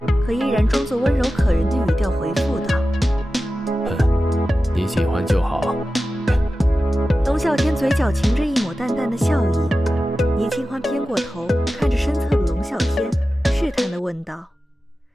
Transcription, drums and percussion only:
0.08 kick
0.58 kick
0.74 snare
1.06 kick
1.24 snare
1.39 kick, closed hi-hat
1.71 closed hi-hat
1.88 kick
2.04 closed hi-hat
2.36 snare, closed hi-hat
2.69 closed hi-hat
3.02 kick, snare, closed hi-hat
3.34 snare, closed hi-hat
3.67 closed hi-hat
4.00 kick, closed hi-hat
4.32 closed hi-hat
4.49 kick
4.64 closed hi-hat
4.97 closed hi-hat
5.30 kick, closed hi-hat
5.63 closed hi-hat
5.95 snare, closed hi-hat
6.28 kick, closed hi-hat
6.60 kick, closed hi-hat
6.93 closed hi-hat
7.10 kick
7.25 closed hi-hat
7.58 snare, closed hi-hat
7.91 closed hi-hat
8.23 kick, snare, closed hi-hat
8.56 snare, closed hi-hat
8.88 closed hi-hat
9.21 closed hi-hat
9.54 closed hi-hat
9.86 cross-stick, closed hi-hat
10.19 closed hi-hat
10.52 closed hi-hat
10.84 closed hi-hat
11.17 snare, closed hi-hat
11.49 closed hi-hat
11.67 snare
11.82 kick, closed hi-hat
12.15 closed hi-hat
12.32 kick
12.47 closed hi-hat
12.80 snare, closed hi-hat
13.12 closed hi-hat
13.45 kick, snare, closed hi-hat
13.78 snare, closed hi-hat

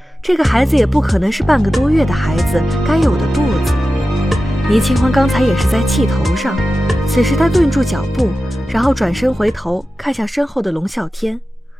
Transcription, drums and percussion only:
0.45 kick, cabasa
0.77 cabasa
1.09 kick, cabasa
1.74 kick, cross-stick, cabasa
2.38 kick, cabasa
2.71 cabasa
3.02 kick, cabasa
3.34 cabasa
3.67 kick, cabasa
4.31 kick, cross-stick, cabasa
4.96 kick, cabasa
5.29 cabasa
5.61 kick, cabasa
5.93 cabasa
6.25 kick, cabasa
6.90 kick, cross-stick, cabasa
7.54 kick, cabasa
7.86 cabasa
8.19 kick, cabasa
8.51 cabasa
8.83 kick, cabasa
9.16 cabasa
9.47 kick, cross-stick, cabasa
9.80 cabasa
10.12 kick, cabasa
10.45 cabasa

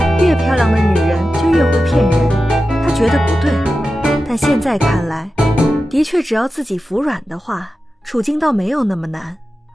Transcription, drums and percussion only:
0.00 cowbell, low agogo, maracas
0.19 cowbell, high conga, low conga, maracas
0.38 high conga, low agogo, maracas
0.57 cowbell, high conga, low timbale, low agogo, maracas
0.76 high conga, low agogo, claves, maracas
0.95 cowbell, maracas
1.15 high conga, maracas
1.33 cowbell, high conga, low timbale, low agogo, claves, maracas
1.53 high conga, low agogo, maracas
1.72 cowbell, high conga, maracas
1.92 low agogo, maracas
2.10 cowbell, high conga, low timbale, low agogo, claves, maracas
2.30 cowbell, high conga, maracas
2.49 cowbell, low agogo, claves, maracas
2.69 high conga, maracas
2.88 cowbell, high conga, low timbale, low agogo, maracas
3.07 cowbell, high conga, low conga, low agogo, claves, maracas
3.27 cowbell, high conga, low conga, maracas
3.46 high conga, low agogo, maracas
3.66 cowbell, high conga, low timbale, low agogo, maracas
3.84 high conga, low agogo, claves, maracas
4.03 cowbell, high conga, high timbale, claves, maracas
4.42 cowbell, high conga, high timbale, claves, maracas
4.80 cowbell, high conga, high timbale, claves, maracas
5.38 cowbell, high conga, high timbale, claves, maracas
5.58 low bongo, low conga, low timbale, claves, maracas

